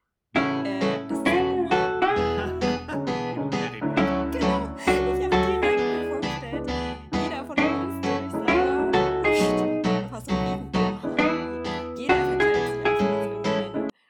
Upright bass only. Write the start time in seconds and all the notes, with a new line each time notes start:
0.35 A1
1.26 E1
2.16 E1
3.07 B1
3.97 D2
4.87 C#2
5.32 D2
5.77 E2
6.22 C#2
6.67 D2
7.12 E2
7.57 F#2
8.48 D2
8.93 C#2
9.38 B1
9.83 B1
10.29 C#2
10.73 D#2
11.19 E2
12.09 C#2
12.54 B1
12.99 A1